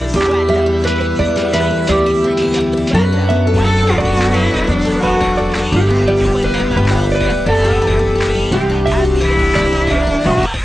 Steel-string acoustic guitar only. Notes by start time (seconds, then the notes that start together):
Already playing: E3 G3 D4 E4
0.14 E2
0.31 B3
0.49 G3
0.66 E4
0.84 E3
1.01 B3
1.19 E4
1.36 G3
1.53 E2
1.71 B3
1.88 G3
2.06 E4
2.24 E3
2.42 B3
2.60 E4
2.77 G3
2.95 F#3
3.12 D4
3.30 B3
3.47 A4
3.64 B3
3.83 D4
4.00 A4
4.17 B3
4.34 F#3
4.51 D4
4.67 B3
4.85 A4
5.02 B3
5.21 D4
5.38 A4
5.55 B3
5.72 G2
5.90 B3
6.07 G3
6.25 G4
6.42 E3
6.60 B3
6.77 G4
6.95 G3
7.30 B3
7.46 G3
7.65 G4
7.82 E3
7.99 B3
8.15 G4
8.35 G3
8.52 C3
8.70 D4
8.87 G3
9.05 G4
9.21 E3
9.39 D4
9.55 G4
9.72 G3
10.07 D4
10.24 G3
10.43 G4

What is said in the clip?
to swallow. Gave me new commands, and he freed me up to follow. Why you always trying to control me? You are not my boss, that's the O. Me, obviously you don't know my